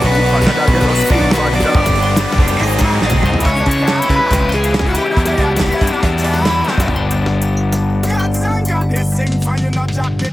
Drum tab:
HH |o-o-o-o-o-o-o-o-|o-o-o-o-o-o-----|x-x-x-x-x-x-x-x-|x-x-x-x-x-x-x---|
SD |----o-------o---|----o-------o---|----o-------o---|----o-------o-o-|
T1 |----------------|-------------o--|----------------|----------------|
T2 |----------------|--------------o-|----------------|----------------|
FT |----------------|---------------o|----------------|----------------|
BD |------o---o-----|o-----o---o-----|o-o---o-o-------|o-o---o-o------o|

HH |----------------|----------------|
SD |----------------|----------------|
T1 |----------------|----------------|
T2 |----------------|----------------|
FT |o---------------|----------------|
BD |o---------------|----------------|